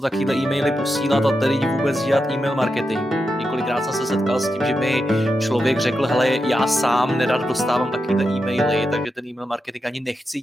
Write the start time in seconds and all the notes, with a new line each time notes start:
0.12 G2
0.29 E5
0.45 D5
0.62 D3
0.78 C#5
0.95 B4
1.12 A2
1.29 D5
1.46 B4
1.62 E3
1.79 D5
1.96 C#5
2.12 D3
2.29 B4
2.46 A4
2.62 A3
2.78 G4
2.95 F#4
3.11 E3
3.28 A4
3.44 F#4
3.60 B3
3.77 A4
3.93 G4
4.10 G2
4.26 E5
4.43 D5
4.60 D3
4.76 C#5
4.93 B4
5.09 A2
5.26 D5
5.60 E3
5.76 D5
5.92 C#5
6.09 D3
6.26 B4
6.43 A4
6.59 A3
6.76 G4
6.92 F#4
7.09 E3
7.26 A4
7.42 F#4
7.59 B3
7.76 A4
7.92 G4
8.09 G2
8.26 E5
8.42 D5
8.58 D3
8.75 C#5
8.92 B4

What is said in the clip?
takovýhle e-maily posílat a tedy vůbec dělat e-mail marketing. Několikrát jsem se setkal s tím, že mi člověk řekl, hele, já sám nerad dostávám takovýhle e-maily, takže ten e-mail marketing ani nechci